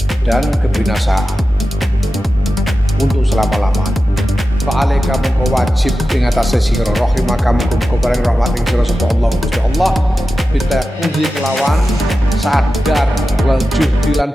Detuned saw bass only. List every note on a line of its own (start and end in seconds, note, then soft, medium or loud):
0.00 0.07 G1 medium
0.21 0.29 G1 medium
0.32 0.40 G1 loud
0.43 0.50 G1 medium
0.64 0.72 G2 medium
0.75 0.82 G2 loud
0.86 0.93 G2 medium
1.07 1.14 G1 medium
1.17 1.25 G1 loud
1.29 1.36 G1 medium
1.50 1.57 G1 medium
1.60 1.68 G1 loud
1.71 1.79 G1 medium
1.93 2.00 G1 medium
2.03 2.11 G1 loud
2.14 2.22 G2 medium
2.36 2.43 G1 medium
2.46 2.54 G1 loud
2.57 2.64 G1 medium
2.79 2.86 G1 medium
2.89 2.97 G1 loud
3.00 3.07 G1 medium
3.21 3.29 G1 medium
3.32 3.39 G1 loud
3.43 3.50 G1 medium
3.64 3.72 G1 medium
3.75 3.82 G1 loud
3.86 3.93 G1 medium
4.07 4.14 G2 medium
4.17 4.25 G2 loud
4.29 4.36 G2 medium
4.50 4.57 G1 medium
4.60 4.68 G1 loud
4.71 4.79 G1 medium
4.93 5.00 D#1 medium
5.03 5.11 D#1 loud
5.14 5.22 D#1 medium
5.36 5.43 D#1 medium
5.46 5.54 D#1 loud
5.57 5.64 D#2 medium
5.78 5.86 D#1 medium
5.89 5.97 D#1 loud
6.00 6.07 D#1 medium
6.21 6.29 D#1 medium
6.32 6.40 D#1 loud
6.43 6.50 D#1 medium
6.64 6.72 D#1 medium
6.75 6.82 D#1 loud
6.86 6.93 D#1 loud
7.07 7.14 D#1 medium
7.17 7.25 D#1 loud
7.29 7.36 D#1 medium
7.50 7.57 D#2 medium
7.60 7.68 D#2 loud
7.71 7.79 D#2 medium
7.93 8.00 D#1 medium
8.03 8.11 D#1 loud
8.14 8.21 D#1 medium
8.36 8.43 D#1 medium
8.46 8.54 D#1 loud
8.57 8.64 D#1 medium
8.78 8.86 D#1 medium
8.89 8.97 D#1 loud
9.00 9.07 D#2 medium
9.21 9.29 D#1 medium
9.32 9.40 D#1 loud
9.43 9.50 D#1 medium
9.64 9.72 D#1 medium
9.75 9.82 D#1 loud
9.86 9.93 D#1 medium
10.07 10.14 D#1 medium
10.17 10.25 D#1 loud
10.29 10.36 D#1 loud
10.50 10.57 D#1 medium
10.60 10.68 D#1 loud
10.71 10.79 D#1 medium
11.79 11.86 G1 medium
11.89 11.97 G1 loud
12.00 12.07 G1 medium
12.21 12.29 G1 medium
12.32 12.40 G1 loud
12.43 12.50 G2 medium
12.64 12.72 G1 medium
12.75 12.82 G1 loud
12.86 12.93 G1 medium
13.07 13.14 G1 medium
13.18 13.25 G1 loud
13.29 13.36 G1 medium
13.50 13.57 G1 medium
13.60 13.68 G1 loud
13.71 13.79 G1 medium
13.93 14.00 G1 medium
14.03 14.11 G1 loud
14.14 14.22 G1 medium